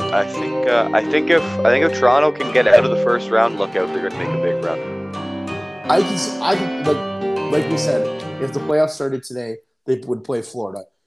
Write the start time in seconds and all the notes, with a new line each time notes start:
0.00 C3 G3 D5, darbuka dum
0.34 D#3 C4 D#4 G4 C5
0.68 G2 D#3 A#4, darbuka tek
1.04 C4 D#4 G4, darbuka tek
1.31 F#3 D5
1.37 G2 G3 C5, darbuka dum
1.73 A#3 D4 G4, darbuka tek
1.89 D3 A#4
2.07 D3, darbuka tek
2.40 F#3 A#3 D4 D5, darbuka tek
2.44 G4
2.49 G3 D#5
2.55 F#3 D5
2.75 D#3 G3 C5, darbuka dum
3.09 D3 A#3 G4 A#4 D#5, darbuka tek
3.43 A#2 D#3 A4, darbuka tek
3.50 C3 A4
3.57 C3 A4
3.65 C3 A4
3.72 C3 A4
3.79 C3 A#3 D#4 G4 A4, darbuka tek
3.87 C3 A4
3.94 C3 A4, darbuka tek
4.10 C3 E3 C5, darbuka dum
4.48 C4 E4 G4, darbuka tek
4.62 D3 A#4
4.81 G2, darbuka tek
5.13 F#3 C4 D5, darbuka tek
5.18 E4 G5
5.47 F#3 D#5, darbuka dum
5.51 D3
5.84 C4 D4 F#4, darbuka tek
5.93 G3 D#5
5.99 F#3 D5
6.18 A2, darbuka tek
6.51 A3 C4 D4 F#4 F#5, darbuka tek
6.84 G2 G3 D5, darbuka dum
7.21 A#3 D4 G4
7.36 D#3 C5
7.53 A#2 D3 A#4, darbuka tek
7.70 D#3 C5
7.89 A#3 D4 G4, darbuka tek
8.05 F#3 D5
8.21 D#3 G3 D5, darbuka dum
8.57 A#3 D#4 G4, darbuka tek